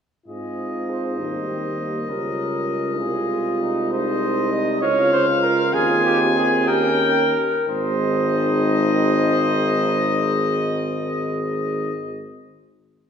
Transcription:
0, 0, Header, 1, 6, 480
1, 0, Start_track
1, 0, Key_signature, -4, "major"
1, 0, Tempo, 609137
1, 218, Time_signature, 6, 3, 24, 8
1, 5016, Tempo, 658617
1, 6456, Tempo, 645161
1, 9993, End_track
2, 0, Start_track
2, 0, Title_t, "Trumpet"
2, 0, Program_c, 0, 56
2, 217, Note_on_c, 0, 75, 42
2, 3065, Note_off_c, 0, 75, 0
2, 3095, Note_on_c, 0, 75, 56
2, 3791, Note_off_c, 0, 75, 0
2, 3804, Note_on_c, 0, 77, 73
2, 4514, Note_on_c, 0, 80, 77
2, 4526, Note_off_c, 0, 77, 0
2, 5237, Note_off_c, 0, 80, 0
2, 5241, Note_on_c, 0, 79, 80
2, 5719, Note_off_c, 0, 79, 0
2, 5980, Note_on_c, 0, 75, 73
2, 9119, Note_off_c, 0, 75, 0
2, 9993, End_track
3, 0, Start_track
3, 0, Title_t, "Flugelhorn"
3, 0, Program_c, 1, 56
3, 218, Note_on_c, 1, 68, 57
3, 708, Note_on_c, 1, 72, 69
3, 720, Note_off_c, 1, 68, 0
3, 1654, Note_on_c, 1, 70, 60
3, 1666, Note_off_c, 1, 72, 0
3, 2361, Note_off_c, 1, 70, 0
3, 2365, Note_on_c, 1, 68, 72
3, 2843, Note_on_c, 1, 63, 72
3, 2855, Note_off_c, 1, 68, 0
3, 3083, Note_on_c, 1, 72, 86
3, 3095, Note_off_c, 1, 63, 0
3, 3558, Note_off_c, 1, 72, 0
3, 3562, Note_on_c, 1, 75, 93
3, 3791, Note_off_c, 1, 75, 0
3, 3796, Note_on_c, 1, 73, 103
3, 4033, Note_off_c, 1, 73, 0
3, 4040, Note_on_c, 1, 72, 93
3, 4148, Note_off_c, 1, 72, 0
3, 4273, Note_on_c, 1, 70, 94
3, 4514, Note_off_c, 1, 70, 0
3, 4519, Note_on_c, 1, 68, 101
3, 4760, Note_off_c, 1, 68, 0
3, 4768, Note_on_c, 1, 67, 99
3, 4879, Note_off_c, 1, 67, 0
3, 5010, Note_on_c, 1, 68, 102
3, 5245, Note_on_c, 1, 70, 105
3, 5256, Note_off_c, 1, 68, 0
3, 5970, Note_off_c, 1, 70, 0
3, 5974, Note_on_c, 1, 72, 88
3, 9113, Note_off_c, 1, 72, 0
3, 9993, End_track
4, 0, Start_track
4, 0, Title_t, "French horn"
4, 0, Program_c, 2, 60
4, 207, Note_on_c, 2, 65, 53
4, 934, Note_on_c, 2, 63, 43
4, 946, Note_off_c, 2, 65, 0
4, 1167, Note_off_c, 2, 63, 0
4, 1172, Note_on_c, 2, 60, 39
4, 1279, Note_off_c, 2, 60, 0
4, 1411, Note_on_c, 2, 58, 41
4, 1637, Note_off_c, 2, 58, 0
4, 1642, Note_on_c, 2, 61, 53
4, 2354, Note_on_c, 2, 65, 69
4, 2366, Note_off_c, 2, 61, 0
4, 3091, Note_on_c, 2, 63, 61
4, 3102, Note_off_c, 2, 65, 0
4, 3800, Note_off_c, 2, 63, 0
4, 3805, Note_on_c, 2, 65, 86
4, 5219, Note_off_c, 2, 65, 0
4, 5244, Note_on_c, 2, 67, 82
4, 5599, Note_off_c, 2, 67, 0
4, 5972, Note_on_c, 2, 63, 78
4, 9110, Note_off_c, 2, 63, 0
4, 9993, End_track
5, 0, Start_track
5, 0, Title_t, "Euphonium"
5, 0, Program_c, 3, 58
5, 214, Note_on_c, 3, 60, 36
5, 931, Note_on_c, 3, 55, 43
5, 943, Note_off_c, 3, 60, 0
5, 2357, Note_off_c, 3, 55, 0
5, 2362, Note_on_c, 3, 56, 49
5, 3775, Note_off_c, 3, 56, 0
5, 3799, Note_on_c, 3, 61, 62
5, 4504, Note_off_c, 3, 61, 0
5, 4518, Note_on_c, 3, 60, 74
5, 5249, Note_on_c, 3, 61, 67
5, 5260, Note_off_c, 3, 60, 0
5, 5733, Note_off_c, 3, 61, 0
5, 5977, Note_on_c, 3, 56, 70
5, 9115, Note_off_c, 3, 56, 0
5, 9993, End_track
6, 0, Start_track
6, 0, Title_t, "Bass trombone"
6, 0, Program_c, 4, 57
6, 217, Note_on_c, 4, 44, 41
6, 938, Note_on_c, 4, 39, 47
6, 950, Note_off_c, 4, 44, 0
6, 1642, Note_off_c, 4, 39, 0
6, 1647, Note_on_c, 4, 37, 50
6, 2366, Note_on_c, 4, 36, 63
6, 2378, Note_off_c, 4, 37, 0
6, 3803, Note_on_c, 4, 37, 78
6, 3815, Note_off_c, 4, 36, 0
6, 4511, Note_off_c, 4, 37, 0
6, 4516, Note_on_c, 4, 39, 79
6, 5705, Note_off_c, 4, 39, 0
6, 5974, Note_on_c, 4, 32, 78
6, 9113, Note_off_c, 4, 32, 0
6, 9993, End_track
0, 0, End_of_file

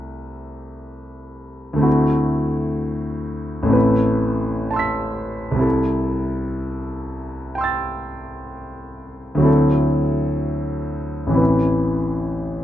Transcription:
0, 0, Header, 1, 2, 480
1, 0, Start_track
1, 0, Tempo, 943396
1, 947, Time_signature, 4, 2, 24, 8
1, 3355, Tempo, 963082
1, 6367, End_track
2, 0, Start_track
2, 0, Title_t, "Grand piano"
2, 0, Program_c, 0, 0
2, 0, Control_c, 0, 64, 127
2, 0, Note_on_c, 0, 36, 42
2, 0, Note_on_c, 0, 57, 31
2, 0, Note_on_c, 0, 60, 35
2, 0, Note_on_c, 0, 64, 34
2, 0, Note_on_c, 0, 67, 34
2, 882, Note_on_c, 0, 38, 41
2, 889, Note_off_c, 0, 57, 0
2, 896, Note_on_c, 0, 57, 42
2, 898, Note_off_c, 0, 36, 0
2, 898, Note_off_c, 0, 60, 0
2, 906, Note_on_c, 0, 60, 38
2, 913, Note_off_c, 0, 64, 0
2, 921, Note_on_c, 0, 64, 39
2, 922, Note_off_c, 0, 67, 0
2, 930, Note_on_c, 0, 66, 37
2, 957, Control_c, 0, 64, 0
2, 1041, Control_c, 0, 64, 127
2, 1845, Note_on_c, 0, 33, 50
2, 1848, Note_off_c, 0, 57, 0
2, 1856, Note_off_c, 0, 38, 0
2, 1856, Note_on_c, 0, 57, 42
2, 1862, Note_off_c, 0, 60, 0
2, 1870, Note_on_c, 0, 60, 40
2, 1872, Note_off_c, 0, 64, 0
2, 1880, Note_off_c, 0, 66, 0
2, 1880, Note_on_c, 0, 64, 41
2, 1895, Note_on_c, 0, 71, 41
2, 1917, Control_c, 0, 64, 0
2, 2001, Control_c, 0, 64, 127
2, 2394, Note_on_c, 0, 81, 38
2, 2409, Note_on_c, 0, 84, 36
2, 2423, Note_on_c, 0, 88, 36
2, 2438, Note_on_c, 0, 95, 36
2, 2806, Note_on_c, 0, 36, 46
2, 2819, Note_on_c, 0, 55, 40
2, 2820, Note_off_c, 0, 33, 0
2, 2823, Note_off_c, 0, 60, 0
2, 2825, Note_off_c, 0, 57, 0
2, 2831, Note_on_c, 0, 60, 41
2, 2837, Note_off_c, 0, 64, 0
2, 2845, Note_off_c, 0, 71, 0
2, 2845, Note_on_c, 0, 64, 43
2, 2852, Note_off_c, 0, 81, 0
2, 2855, Note_on_c, 0, 69, 39
2, 2860, Note_off_c, 0, 84, 0
2, 2867, Note_off_c, 0, 88, 0
2, 2874, Note_off_c, 0, 95, 0
2, 2881, Control_c, 0, 64, 0
2, 2956, Control_c, 0, 64, 127
2, 3832, Note_on_c, 0, 79, 35
2, 3846, Note_on_c, 0, 84, 34
2, 3861, Note_on_c, 0, 88, 35
2, 3875, Note_on_c, 0, 93, 37
2, 4728, Note_on_c, 0, 38, 51
2, 4739, Note_off_c, 0, 36, 0
2, 4741, Note_on_c, 0, 54, 38
2, 4744, Note_off_c, 0, 60, 0
2, 4745, Note_off_c, 0, 55, 0
2, 4752, Note_on_c, 0, 60, 45
2, 4755, Note_off_c, 0, 64, 0
2, 4763, Note_off_c, 0, 69, 0
2, 4763, Note_on_c, 0, 64, 42
2, 4770, Note_off_c, 0, 79, 0
2, 4777, Note_off_c, 0, 84, 0
2, 4777, Note_on_c, 0, 69, 40
2, 4785, Note_off_c, 0, 88, 0
2, 4792, Note_off_c, 0, 93, 0
2, 4799, Control_c, 0, 64, 0
2, 4891, Control_c, 0, 64, 127
2, 5685, Note_on_c, 0, 33, 43
2, 5697, Note_off_c, 0, 38, 0
2, 5698, Note_on_c, 0, 52, 40
2, 5701, Note_off_c, 0, 60, 0
2, 5704, Note_off_c, 0, 54, 0
2, 5708, Note_on_c, 0, 60, 38
2, 5714, Note_off_c, 0, 64, 0
2, 5722, Note_off_c, 0, 69, 0
2, 5722, Note_on_c, 0, 64, 34
2, 5736, Note_on_c, 0, 71, 38
2, 5757, Control_c, 0, 64, 0
2, 5836, Control_c, 0, 64, 127
2, 6367, Note_off_c, 0, 33, 0
2, 6367, Note_off_c, 0, 52, 0
2, 6367, Note_off_c, 0, 60, 0
2, 6367, Note_off_c, 0, 64, 0
2, 6367, Note_off_c, 0, 71, 0
2, 6367, End_track
0, 0, End_of_file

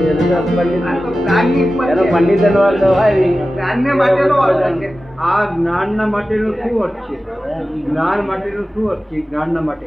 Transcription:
0, 0, Header, 1, 2, 480
1, 0, Start_track
1, 0, Key_signature, 0, "major"
1, 0, Tempo, 547445
1, 644, Time_signature, 4, 2, 24, 8
1, 7031, End_track
2, 0, Start_track
2, 0, Title_t, "Steel-string acoustic guitar"
2, 0, Program_c, 0, 25
2, 0, Note_on_c, 0, 53, 56
2, 0, Note_on_c, 0, 62, 57
2, 0, Note_on_c, 0, 65, 59
2, 0, Note_on_c, 0, 69, 64
2, 159, Note_off_c, 0, 53, 0
2, 166, Note_off_c, 0, 62, 0
2, 166, Note_on_c, 0, 50, 77
2, 167, Note_off_c, 0, 65, 0
2, 169, Note_on_c, 0, 53, 71
2, 174, Note_off_c, 0, 69, 0
2, 176, Note_on_c, 0, 62, 73
2, 177, Note_on_c, 0, 65, 76
2, 185, Note_on_c, 0, 69, 77
2, 274, Note_off_c, 0, 69, 0
2, 285, Note_off_c, 0, 50, 0
2, 285, Note_on_c, 0, 69, 50
2, 287, Note_off_c, 0, 53, 0
2, 287, Note_off_c, 0, 65, 0
2, 290, Note_off_c, 0, 62, 0
2, 298, Note_on_c, 0, 65, 49
2, 308, Note_on_c, 0, 62, 44
2, 404, Note_off_c, 0, 69, 0
2, 407, Note_on_c, 0, 53, 74
2, 408, Note_off_c, 0, 65, 0
2, 414, Note_off_c, 0, 62, 0
2, 417, Note_on_c, 0, 60, 67
2, 418, Note_on_c, 0, 65, 71
2, 423, Note_on_c, 0, 69, 74
2, 984, Note_off_c, 0, 69, 0
2, 995, Note_on_c, 0, 69, 48
2, 997, Note_off_c, 0, 65, 0
2, 1005, Note_off_c, 0, 53, 0
2, 1008, Note_on_c, 0, 65, 45
2, 1015, Note_off_c, 0, 60, 0
2, 1018, Note_on_c, 0, 60, 37
2, 1110, Note_off_c, 0, 60, 0
2, 1118, Note_off_c, 0, 65, 0
2, 1119, Note_off_c, 0, 69, 0
2, 1120, Note_on_c, 0, 53, 68
2, 1121, Note_on_c, 0, 60, 74
2, 1129, Note_on_c, 0, 65, 83
2, 1131, Note_on_c, 0, 69, 90
2, 1341, Note_off_c, 0, 53, 0
2, 1350, Note_off_c, 0, 60, 0
2, 1352, Note_on_c, 0, 53, 59
2, 1358, Note_off_c, 0, 65, 0
2, 1360, Note_on_c, 0, 60, 54
2, 1367, Note_off_c, 0, 69, 0
2, 1369, Note_on_c, 0, 65, 56
2, 1377, Note_on_c, 0, 69, 59
2, 1469, Note_off_c, 0, 69, 0
2, 1477, Note_off_c, 0, 53, 0
2, 1479, Note_on_c, 0, 69, 44
2, 1481, Note_off_c, 0, 65, 0
2, 1482, Note_off_c, 0, 60, 0
2, 1492, Note_on_c, 0, 65, 41
2, 1503, Note_on_c, 0, 60, 38
2, 1707, Note_off_c, 0, 69, 0
2, 1716, Note_off_c, 0, 65, 0
2, 1718, Note_on_c, 0, 69, 46
2, 1724, Note_off_c, 0, 60, 0
2, 1727, Note_on_c, 0, 65, 44
2, 1734, Note_on_c, 0, 60, 38
2, 1833, Note_off_c, 0, 60, 0
2, 1834, Note_on_c, 0, 53, 54
2, 1840, Note_off_c, 0, 65, 0
2, 1841, Note_off_c, 0, 69, 0
2, 1843, Note_on_c, 0, 60, 54
2, 1851, Note_on_c, 0, 65, 59
2, 1860, Note_on_c, 0, 69, 63
2, 2068, Note_off_c, 0, 53, 0
2, 2074, Note_off_c, 0, 60, 0
2, 2079, Note_on_c, 0, 53, 70
2, 2080, Note_off_c, 0, 65, 0
2, 2082, Note_off_c, 0, 69, 0
2, 2085, Note_on_c, 0, 60, 68
2, 2090, Note_on_c, 0, 65, 72
2, 2093, Note_on_c, 0, 69, 80
2, 2180, Note_off_c, 0, 69, 0
2, 2190, Note_on_c, 0, 69, 49
2, 2193, Note_off_c, 0, 65, 0
2, 2201, Note_off_c, 0, 53, 0
2, 2202, Note_off_c, 0, 60, 0
2, 2203, Note_on_c, 0, 65, 43
2, 2212, Note_on_c, 0, 60, 40
2, 2413, Note_off_c, 0, 69, 0
2, 2424, Note_on_c, 0, 69, 44
2, 2428, Note_off_c, 0, 65, 0
2, 2435, Note_off_c, 0, 60, 0
2, 2438, Note_on_c, 0, 65, 43
2, 2445, Note_on_c, 0, 60, 41
2, 2527, Note_on_c, 0, 48, 72
2, 2553, Note_off_c, 0, 69, 0
2, 2553, Note_on_c, 0, 55, 60
2, 2560, Note_off_c, 0, 60, 0
2, 2561, Note_off_c, 0, 65, 0
2, 2570, Note_on_c, 0, 60, 71
2, 2592, Note_on_c, 0, 64, 65
2, 2613, Note_on_c, 0, 67, 68
2, 5595, Note_off_c, 0, 48, 0
2, 5622, Note_off_c, 0, 55, 0
2, 5639, Note_off_c, 0, 60, 0
2, 5661, Note_off_c, 0, 64, 0
2, 5681, Note_off_c, 0, 67, 0
2, 7031, End_track
0, 0, End_of_file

